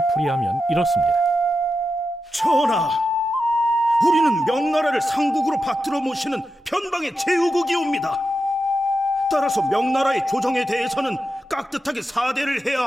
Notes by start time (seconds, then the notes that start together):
Already playing: F5
0.16 G5
0.26 G5 A5
0.60 F5
2.40 A5
2.63 A5
3.34 C6
3.40 A#5
4.42 A5
4.48 G5
7.16 G5